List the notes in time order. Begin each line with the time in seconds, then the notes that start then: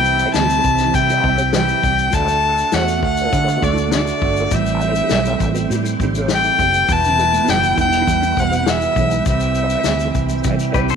Already playing: C2 C3 E3 G3 C4 E4 G4 E5 G5
0.05 shaker
0.19 shaker
0.34 D2 C3 E3 G3 C4 E4 A5, snare, shaker
0.50 shaker
0.64 C2, kick, shaker
0.78 snare, shaker
0.94 C3 E3 G3 C4 E4 G5, kick, shaker
1.09 shaker
1.24 C2 G3 C4 E4, kick
1.38 shaker
1.53 C3 E3 G3 C4 E4 G5, snare, shaker
1.68 shaker
1.83 C2 G3 C4, kick, shaker
1.98 shaker
2.12 D2 D3 A3 D4 F#4 A4 F#5 A5, kick, shaker
2.28 shaker
2.58 shaker
2.72 E2 D3 A3 D4 F#4 F#5, snare, shaker
2.88 shaker
3.03 D2 F#5, kick
3.17 shaker
3.33 D3 A3 D4 F#4, kick, shaker
3.48 shaker
3.62 D2 A3 D4 F#4 D5, kick, shaker
3.78 shaker
3.91 D3 A3 D4 F#4 D5, snare, shaker
4.07 shaker
4.22 G1 A3 D4 F#4, kick
4.37 shaker
4.51 A1 A2 E3 G3 A3 C4 E4 G4 C5 E5 G5, kick, shaker
4.66 shaker
4.81 shaker
4.95 shaker
5.09 B1 A2 E3 G3 C4 G4, snare, shaker
5.25 shaker
5.40 A1, kick, shaker
5.55 shaker
5.70 A2 E3 G3 C4 G4, shaker
5.86 shaker
6.00 A1 G3 C4 G4, kick, shaker
6.15 shaker
6.28 A2 E3 G3 C4 G4, snare, shaker
6.33 G5
6.44 shaker
6.59 F#1 G3 C4 G4, kick, shaker
6.74 shaker
6.89 E1 E2 B2 E3 G3 B3 E4 B4 A5, kick, shaker
7.04 shaker
7.19 shaker
7.34 shaker
7.48 F#1 E2 B2 E3 G3 B3 E4 G5, snare, shaker
7.63 shaker
7.78 E1 G5, kick, shaker
7.93 snare, shaker
8.07 E2 E3 G3 B3 E4, kick, shaker
8.23 shaker
8.37 E1 E3 G3 B3 E4 F#5, kick, shaker
8.53 shaker
8.65 E2 B2 E3 G3 B3 E4, snare, shaker
8.69 E5
8.81 shaker
8.96 B1 E3 G3 B3 E4, kick, shaker
9.11 shaker
9.25 C2 C3 E3 G3 C4 E4 E5, kick, shaker
9.40 shaker
9.55 shaker
9.70 shaker
9.84 D2 C3 E3 G3 C4 E4, snare, shaker
10.00 shaker
10.15 C2, kick, shaker
10.29 shaker
10.44 C3 E3 G3 C4 E4, kick, shaker
10.59 shaker
10.74 C2 G3 C4 E4 G4 B4, kick, shaker
10.89 A4 C5, shaker